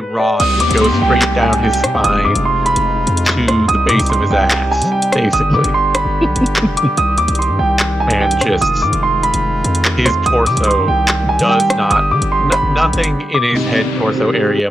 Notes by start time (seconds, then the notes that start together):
Already playing: B4
0.19 D5
0.40 C2 C3 G3 D#4 G4 D#6, closed hi-hat, crash, downlifter
0.60 D#2 D6, closed hi-hat
0.71 C2, closed hi-hat
0.77 C6, closed hi-hat
0.84 closed hi-hat
0.91 G2
1.01 C2 G5
1.22 clap, closed hi-hat
1.43 G#5
1.53 closed hi-hat
1.63 G5
1.73 closed hi-hat
1.84 C3, cross-stick, closed hi-hat
1.94 C2
2.04 F1 G#3 F4 D#6, closed hi-hat
2.25 G#2 D6
2.35 F1, closed hi-hat
2.45 C6
2.66 B5, closed hi-hat
2.76 F1, closed hi-hat
3.07 F2, closed hi-hat
3.17 closed hi-hat
3.28 clap
3.38 C2
3.48 C6, cross-stick, closed hi-hat
3.53 F2
3.68 C2 C3 G3 G4 D#6, closed hi-hat
3.89 C3 D6, closed hi-hat
3.99 C2, closed hi-hat
4.06 C6, closed hi-hat
4.13 closed hi-hat
4.20 G2
4.30 C2 G5
4.51 clap, closed hi-hat
4.71 G#5
4.82 G3, closed hi-hat
4.92 G5
5.02 closed hi-hat
5.12 cross-stick, closed hi-hat
5.33 G1 D3 B3 D#6, closed hi-hat
5.54 D3 D6
5.64 G1, closed hi-hat
5.74 C6
5.95 B5, cross-stick, closed hi-hat
6.05 G1
6.25 B1
6.36 G1, closed hi-hat
6.46 closed hi-hat
6.56 clap
6.67 F1
6.77 D6, closed hi-hat
6.97 C2 D#3 C4 D#6, closed hi-hat
7.18 D#2 D6, closed hi-hat
7.28 C2, closed hi-hat
7.35 C6, closed hi-hat
7.42 closed hi-hat
7.49 G2
7.59 C2 G5
7.80 clap, closed hi-hat
8.00 G#5
8.10 closed hi-hat
8.21 G5
8.31 closed hi-hat
8.41 C3, cross-stick, closed hi-hat
8.52 C2
8.61 F1 G#3 F4 D#6, closed hi-hat
8.82 G#2 D6
8.93 F1, closed hi-hat
9.03 C6
9.23 B5, closed hi-hat
9.34 F1, closed hi-hat
9.64 F2, closed hi-hat
9.75 closed hi-hat
9.85 clap
9.95 C2
10.06 C6, cross-stick, closed hi-hat
10.11 F2
10.26 C2 D#3 G3 G4 D#6, closed hi-hat
10.46 C3 D6, closed hi-hat
10.57 C2, closed hi-hat
10.64 C6, closed hi-hat
10.71 closed hi-hat
10.77 G2
10.88 C2 G5
11.08 clap, closed hi-hat
11.29 G#5
11.39 G3, closed hi-hat
11.49 G5
11.60 closed hi-hat
11.70 cross-stick, closed hi-hat
11.90 G1 D3 B3 D#6, closed hi-hat
12.11 D3 D6
12.21 G1, closed hi-hat
12.32 C6
12.52 B5, cross-stick, closed hi-hat
12.63 G1
12.83 B1
12.93 G1, closed hi-hat
13.04 closed hi-hat
13.34 D6
13.52 C3 D#3 G3 C4 D#4 G4 D#5, downlifter
13.57 G4
13.76 D5
13.96 C5
14.14 C3 C4 D#4 G4
14.19 G4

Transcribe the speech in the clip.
rod that goes straight down his spine to the base of his ass, basically. and just his torso does not, n- nothing in his head torso area